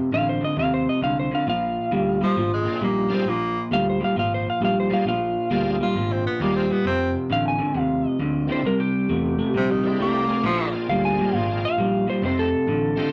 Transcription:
0.11 fingered electric bass A1, clean electric guitar F2 D3, electric slide guitar F5
0.29 electric slide guitar C5
0.41 clean electric guitar F2 D3, electric slide guitar D#5
0.56 fingered electric bass D#2, clean electric guitar F2 C3, electric slide guitar F5
0.74 electric slide guitar C5
0.89 electric slide guitar D#5
1.01 fingered electric bass C2, clean electric guitar F2 D3, electric slide guitar F5
1.20 electric slide guitar C5
1.31 clean electric guitar F2 D3, electric slide guitar F5
1.47 fingered electric bass A#1, clean electric guitar A#2 F3, electric slide guitar F5
1.91 fingered electric bass D2, clean electric guitar A#2 G3
2.21 clean electric guitar A#2 G3, tenor saxophone F3
2.36 fingered electric bass G#1, clean electric guitar A#2 F3
2.53 tenor saxophone G#3
2.64 tonewheel organ A#3 C4 D4 F4 G#4
2.81 fingered electric bass A#1, clean electric guitar A#2 G3, tenor saxophone A#3
3.09 clean electric guitar A#2 G3, tonewheel organ A#3 C4 D4 F4 G#4
3.14 tenor saxophone C4
3.26 fingered electric bass A#1, clean electric guitar A#2 F3, tenor saxophone A#3
3.71 fingered electric bass D2, clean electric guitar A#2 G3, electric slide guitar F5
3.90 electric slide guitar C5
4.00 clean electric guitar A#2 G3
4.04 electric slide guitar F5
4.16 fingered electric bass G#1, clean electric guitar A#2 F3, electric slide guitar F5
4.34 electric slide guitar C5
4.50 electric slide guitar F5
4.60 fingered electric bass A#1, clean electric guitar A#2 G3
4.65 electric slide guitar F5
4.80 electric slide guitar C5
4.89 clean electric guitar A#2 G3, tonewheel organ A#3 C4 D4 F4 G#4
4.93 electric slide guitar F5
5.05 fingered electric bass A#1, clean electric guitar A#2 F3, electric slide guitar F5
5.50 fingered electric bass D2, clean electric guitar A#2 G3, tonewheel organ A#3 C4 D4 F4 G#4
5.80 clean electric guitar A#2 G3, tenor saxophone F4
5.95 fingered electric bass G#1, clean electric guitar A#2 F3
6.12 tenor saxophone C4
6.27 tenor saxophone B3
6.39 fingered electric bass D#2, clean electric guitar A#2 G3, tonewheel organ A#3 C4 D4 F4 G#4, tenor saxophone A#3
6.56 tenor saxophone C4
6.70 clean electric guitar A#2 G3, tenor saxophone B3
6.85 fingered electric bass F1, clean electric guitar F2 C3, tenor saxophone C4
7.29 fingered electric bass A1, clean electric guitar F2 D3, electric slide guitar F5
7.48 electric slide guitar G#5
7.58 clean electric guitar F2 D3
7.74 fingered electric bass D#2, clean electric guitar F2 C3
7.79 electric slide guitar F5
8.07 electric slide guitar D#5
8.19 fingered electric bass D2, clean electric guitar F2 D3
8.47 clean electric guitar F2 D3, tonewheel organ A#3 C4 D4 E4 G4
8.52 electric slide guitar C5
8.63 fingered electric bass C2, clean electric guitar C3 G3, electric slide guitar A#4
8.80 electric slide guitar G4
9.09 fingered electric bass E2, clean electric guitar C3 A3
9.38 clean electric guitar C3 A3
9.54 fingered electric bass A#1, clean electric guitar C3 G3, tenor saxophone C3
9.71 tenor saxophone D#3
9.82 tonewheel organ A#3 C4 D4 E4 G4
9.87 tenor saxophone G#3
9.99 fingered electric bass C2, clean electric guitar C3 A3, tenor saxophone A#3
10.27 clean electric guitar C3 A3, tonewheel organ A#3 C4 D4 F4 G#4
10.42 fingered electric bass A#1, clean electric guitar A#2 F3, tenor saxophone F3, tonewheel organ A3 B3 C#4 E4 G4
10.72 tonewheel organ A#3 C4 D4 F4 G#4
10.89 fingered electric bass D2, clean electric guitar A#2 G3, electric slide guitar F5
11.05 electric slide guitar G#5
11.19 clean electric guitar A#2 G3
11.33 fingered electric bass G#1, clean electric guitar A#2 F3, electric slide guitar F5
11.65 electric slide guitar F5
11.78 fingered electric bass A#1, clean electric guitar A#2 G3
12.07 clean electric guitar A#2 G3, electric slide guitar C5
12.22 fingered electric bass F1, clean electric guitar F2 C3, tonewheel organ A3 C4 D#4 F4 G4, electric slide guitar C5
12.39 electric slide guitar A4
12.67 fingered electric bass A1, clean electric guitar F2 D3
12.96 clean electric guitar F2 D3, tonewheel organ A3 C4 D#4 F4 G4

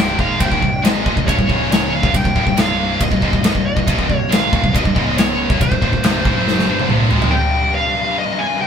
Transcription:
Already playing: picked electric bass C1, distorted electric guitar C2 G2 C3, lead electric guitar G5
0.18 picked electric bass G#1, distorted electric guitar G#2 D#3 G#3, lead electric guitar F5, kick
0.40 picked electric bass C1, distorted electric guitar C2 G2, lead electric guitar G5, kick, ride bell
0.50 picked electric bass C#1, distorted electric guitar C#2 G#2, kick
0.62 picked electric bass C1, distorted electric guitar C2 G2, kick
0.83 picked electric bass G#1, distorted electric guitar G#2 D#3 G#3, lead electric guitar D#5, snare, ride bell
1.05 picked electric bass D#1, distorted electric guitar D#2 A#2, lead electric guitar D#5, kick
1.16 picked electric bass C1, distorted electric guitar C2 G2, kick
1.27 picked electric bass C1, distorted electric guitar C2 G2, lead electric guitar C#5, kick, ride bell
1.38 picked electric bass C1, distorted electric guitar C2 G2, kick
1.49 picked electric bass C#1, distorted electric guitar C#2 G#2 C#3, kick
1.72 lead electric guitar C#5, snare, ride bell
1.95 lead electric guitar F5
2.03 picked electric bass C1, distorted electric guitar C2 G2, kick
2.14 picked electric bass C1, distorted electric guitar C2 G2, lead electric guitar G5, kick, ride bell
2.25 picked electric bass C1, distorted electric guitar C2 G2, kick
2.36 picked electric bass D#1, distorted electric guitar D#2 A#2, kick
2.46 picked electric bass C1, distorted electric guitar C2 G2, kick
2.57 picked electric bass C1, distorted electric guitar C2 G2 C3, lead electric guitar F5, snare, ride bell
3.01 picked electric bass C1, distorted electric guitar C2 G2, lead electric guitar D#5, kick, ride bell
3.12 picked electric bass C1, distorted electric guitar C2 G2, kick
3.22 picked electric bass C#1, distorted electric guitar C#2 G#2, kick
3.33 picked electric bass C1, distorted electric guitar C2 G2, kick
3.43 picked electric bass C1, distorted electric guitar C2 G2, lead electric guitar D#5, snare, ride bell
3.54 picked electric bass C1, distorted electric guitar C2 G2, kick
3.66 lead electric guitar D#5
3.76 picked electric bass C1, distorted electric guitar C2 G2, kick
3.87 picked electric bass C1, distorted electric guitar C2 G2, kick, ride bell
3.98 picked electric bass C#1, distorted electric guitar C#2 G#2, kick
4.09 picked electric bass C1, distorted electric guitar C2 G2, kick
4.16 lead electric guitar C#5
4.30 picked electric bass G#1, distorted electric guitar G#2 D#3 G#3, lead electric guitar F5, snare, ride bell
4.52 picked electric bass D#1, distorted electric guitar D#2 A#2, kick
4.62 picked electric bass C1, distorted electric guitar C2 G2, kick
4.73 picked electric bass C1, distorted electric guitar C2 G2, lead electric guitar D#5, kick, ride bell
4.84 picked electric bass C1, distorted electric guitar C2 G2, kick
4.94 picked electric bass C#1, distorted electric guitar C#2 G#2 C#3, kick
5.18 lead electric guitar C#5, snare, ride bell
5.49 picked electric bass C1, distorted electric guitar C2 G2, kick
5.60 picked electric bass C1, distorted electric guitar C2 G2, lead electric guitar C5, kick, ride bell
5.71 picked electric bass C1, distorted electric guitar C2 G2, kick
5.81 picked electric bass D#1, distorted electric guitar D#2 A#2, kick
5.92 picked electric bass C1, distorted electric guitar C2 G2, kick
6.03 picked electric bass C1, distorted electric guitar C2 G2 C3, snare, ride bell
6.24 picked electric bass C#1, distorted electric guitar C#2 G#2, kick
6.35 picked electric bass F#1, distorted electric guitar F#2 C#3 F#3
6.48 snare
6.59 snare
6.67 picked electric bass G1, distorted electric guitar G2 D3 G3
6.80 high tom
6.89 picked electric bass C1, distorted electric guitar C2 G2 C3, mid tom
7.10 picked electric bass G#1, distorted electric guitar G#2 D#3 G#3, floor tom
7.22 floor tom
7.31 distorted electric guitar C2 G2, lead electric guitar G5
7.40 distorted electric guitar C2 G2
7.47 distorted electric guitar C2 G2
7.55 distorted electric guitar C2 G2
7.62 distorted electric guitar C2 G2
7.70 distorted electric guitar C2 G2
7.75 distorted electric guitar C2 G2, lead electric guitar F5
7.86 distorted electric guitar C2 G2
7.95 distorted electric guitar C2 G2
8.01 distorted electric guitar C2 G2
8.10 distorted electric guitar C2 G2
8.17 distorted electric guitar C2 G2, lead electric guitar D#5
8.25 distorted electric guitar C2 G2
8.32 distorted electric guitar C2 G2
8.39 distorted electric guitar C2 G2, lead electric guitar G#5
8.49 distorted electric guitar C2 G2
8.56 distorted electric guitar C2 G2
8.61 lead electric guitar G5

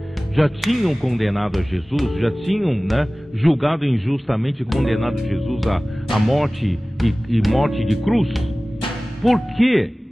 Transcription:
Already playing: fingered electric bass F#1, tine electric piano F#3 E4 G#4 A4 B4 E5
0.17 fingered electric bass G#1, kick, closed hi-hat
0.62 finger snap, closed hi-hat
1.08 closed hi-hat
1.54 fingered electric bass F#1, kick, closed hi-hat
1.94 tine electric piano E3 D4
1.99 fingered electric bass E1, tine electric piano F#4, kick, closed hi-hat
2.03 tine electric piano G4 A4
2.44 closed hi-hat
2.90 kick, closed hi-hat
4.67 tine electric piano B2 A3
4.72 fingered electric bass B1, tine electric piano D4 E4, kick, closed hi-hat
4.78 tine electric piano B4
4.85 tine electric piano C#5
5.17 closed hi-hat
5.63 fingered electric bass F#1, kick, closed hi-hat
6.08 snare, closed hi-hat
6.54 closed hi-hat
6.99 fingered electric bass A1, kick, closed hi-hat
7.40 tine electric piano B2 A3
7.45 fingered electric bass B1, tine electric piano D4 E4, kick, closed hi-hat
7.51 tine electric piano C#5
7.90 closed hi-hat
8.36 fingered electric bass A1, kick, closed hi-hat
8.81 snare, closed hi-hat
9.27 tine electric piano F#5, closed hi-hat

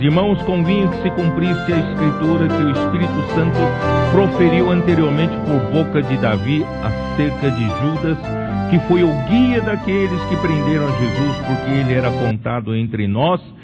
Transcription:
0.09 double bass section F1, cello section F2, bassoon F3, viola section A4 C5, clarinet A4, violin section C5 F5, oboe C5
0.37 french horn section A3, violin section A4 C5 F5, viola section A4 C5, flute A5
0.63 double bass section F1, cello section F2, french horn section C4, viola section A4 C5, violin section C5 F5, flute C6
0.90 french horn section A#3, viola section A4 C5, violin section A#4 C5 F5, flute A#5
1.16 double bass section F1, cello section F2, french horn section C4, viola section A4 C5, violin section C5 F5, flute C6
1.43 french horn section F4, viola section A4 C5, violin section C5 F5, flute F6
1.70 double bass section G1, cello section G2, timpani G2, bassoon G3, french horn section E4, viola section G4 A#4, clarinet A#4, violin section C5 E5, flute E6
1.96 french horn section D4, viola section G4 A#4, violin section C5 D5 E5, flute D6
2.22 double bass section G1, cello section G2, french horn section C4, viola section G4 A#4, violin section C5 E5, flute C6
2.48 french horn section E4, viola section G4 A#4, violin section C5 E5, flute E6
2.74 double bass section G1, cello section G2, french horn section D4, viola section G4 A#4, violin section C5 D5 E5, flute D6
3.01 french horn section C4, viola section G4 A#4, violin section C5 E5, flute C6
3.27 double bass section E1, cello section E2, bassoon G3, french horn section A3, clarinet G4, viola section G4, violin section A4 C5 E5, oboe C5, flute A5
3.54 french horn section B3, viola section G4, violin section B4 C5 E5, flute B5
3.80 double bass section E1, cello section E2, french horn section D4, viola section G4, violin section C5 D5 E5, flute D6
4.05 french horn section C4, viola section G4, violin section C5 E5, flute C6
4.33 double bass section F1, cello section F2, bassoon F3, french horn section B3, viola section F4 A4, clarinet A4, violin section B4 D5, oboe D5, flute B5
4.60 french horn section A3, viola section F4 A4, violin section A4 D5, flute A5
4.87 double bass section G1, timpani G2, cello section G2, bassoon G3, french horn section A3, viola section G4 C5, violin section A4 E5 G5, clarinet C5, oboe E5, flute A5
5.17 viola section G4 C5, violin section E5 G5
5.46 double bass section G1, cello section G2, bassoon G3, french horn section G3, viola section E4, violin section G4 E5 G5, clarinet C5, oboe E5, flute G5
5.75 viola section G4, violin section E5 G5
6.02 double bass section G1, cello section G2, bassoon G3, viola section F4, violin section A4 D5 G5 A5, clarinet B4, oboe D5, flute A5
6.31 viola section G4, violin section B4 D5 G5 B5, flute B5
6.60 double bass section C2, cello section C3, bassoon C4, viola section C4, french horn section C4, violin section C5 C6, oboe C5, clarinet E5, flute C6
7.16 clarinet G5
7.41 double bass section E2, cello section E3, bassoon E4, french horn section E4, viola section E4, violin section E5 E6, oboe E5, flute E6
7.68 double bass section D2, cello section D3, bassoon D4, viola section D4, french horn section D4, violin section D5 D6, oboe D5, clarinet G5, flute D6
7.95 double bass section C2, cello section C3, bassoon C4, viola section C4, french horn section C4, oboe C5, violin section C5 C6, flute C6
8.22 double bass section A1, cello section A2, viola section A3, bassoon A3, french horn section A3, oboe A4, violin section A4 A5, clarinet F5, flute A5
8.49 double bass section G1, cello section G2, bassoon G3, viola section G3, french horn section G3, violin section G4 G5, oboe G4, flute G5
8.75 double bass section A1, cello section A2, bassoon A3, french horn section A3, viola section A3, oboe A4, violin section A4 A5, clarinet E5, flute A5
9.29 double bass section G1, cello section G2, viola section G3, bassoon G3, french horn section G3, oboe G4, violin section G4 G5, flute G5
9.54 double bass section A1, cello section A2, french horn section A3, bassoon A3, viola section A3, oboe A4, violin section A4 A5, flute A5
9.80 double bass section G1, cello section G2, french horn section G3 D4, bassoon G3, viola section D4 G4, violin section B4 B5, clarinet D5, oboe D5, flute B5
10.88 double bass section F1, cello section F2, french horn section G3 D4, bassoon G3, viola section D4 G4, violin section C5 C6, oboe D5, flute C6
11.15 violin section B4 B5, flute B5
11.41 double bass section E1, cello section E2, french horn section G3 C4, bassoon G3, viola section C4 G4, violin section G4 G5, oboe C5, clarinet E5, flute G5
11.69 violin section F4 F5, flute F5
11.94 french horn section G3 C4, bassoon G3, viola section C4 G4, violin section G4 G5, clarinet C5, oboe C5, flute G5

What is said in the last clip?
Irmãos, convinha que se cumprisse a escritura que o Espírito Santo proferiu anteriormente por boca de Davi acerca de Judas, que foi o guia daqueles que prenderam a Jesus, porque ele era contado entre nós